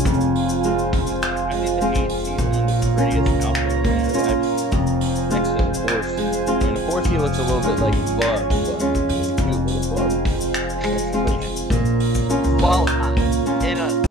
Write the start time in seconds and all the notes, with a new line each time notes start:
Already playing: F3 G#3 C#4 F4 G#5
0.05 F1 F2 C5, kick, cabasa
0.14 cabasa
0.21 cabasa
0.35 open hi-hat
0.49 cabasa
0.64 G#3 C4 F4, cabasa
0.79 cabasa
0.93 kick, open hi-hat
1.07 cabasa
1.22 finger snap, cabasa
1.37 cabasa
1.51 G#3, open hi-hat
1.66 cabasa
1.81 G#3 C4 F4, cabasa
1.95 kick, cabasa
2.09 open hi-hat
2.25 cabasa
2.38 A#1 A#2 C#5 A#5, kick, cabasa
2.53 cabasa
2.68 open hi-hat
2.82 kick, cabasa
2.97 A#3 C#4 F4, cabasa
3.11 C#2, cabasa
3.26 kick, open hi-hat
3.41 cabasa
3.55 finger snap, cabasa
3.70 cabasa
3.84 A#3, kick, open hi-hat
3.99 cabasa
4.04 cabasa
4.09 cabasa
4.14 A#3 C#4 F4, cabasa
4.18 cabasa
4.23 cabasa
4.28 kick, cabasa
4.43 open hi-hat
4.58 cabasa
4.71 F1 F2 C5 G#5, kick, cabasa
4.87 cabasa
5.01 open hi-hat
5.16 cabasa
5.30 G#3 C4 F4, cabasa
5.45 cabasa
5.59 kick
5.74 cabasa
5.88 finger snap, cabasa
6.02 cabasa
6.17 G#3, open hi-hat
6.33 cabasa
6.47 G#3 C4 F4, cabasa
6.61 kick, cabasa
6.75 open hi-hat
6.91 cabasa
7.04 F1 F3 F4 C#5, kick, cabasa
7.19 cabasa
7.26 cabasa
7.34 open hi-hat, cabasa
7.41 cabasa
7.48 kick, cabasa
7.62 G#3 C#4 F4, cabasa
7.77 G#1, cabasa
7.92 kick, open hi-hat
8.07 cabasa
8.22 finger snap, cabasa
8.36 cabasa
8.50 D#2 G#3, kick, open hi-hat
8.65 cabasa
8.80 G#3 C#4 F4, cabasa
8.95 kick, cabasa
9.09 F2, open hi-hat
9.23 cabasa
9.38 F1 F2 C5, kick, cabasa
9.52 cabasa
9.67 open hi-hat
9.82 cabasa
9.96 G#3 C4 F4, cabasa
10.10 cabasa
10.25 kick, open hi-hat
10.41 cabasa
10.54 finger snap, cabasa
10.70 cabasa
10.83 G#3, open hi-hat
10.98 cabasa
11.13 G#3 C4 F4, cabasa
11.27 kick, cabasa
11.41 open hi-hat
11.56 cabasa
11.70 A#1 A#2 C#5 A#5, kick, cabasa
11.85 cabasa
12.00 open hi-hat
12.14 kick, cabasa
12.29 A#3 C#4 F4, cabasa
12.44 C#2, cabasa
12.58 kick, open hi-hat
12.73 cabasa
12.87 finger snap, cabasa
13.03 cabasa
13.17 A#3, kick, open hi-hat
13.32 cabasa
13.46 A#3 C#4 F4, cabasa
13.60 kick, cabasa
13.75 open hi-hat
13.89 cabasa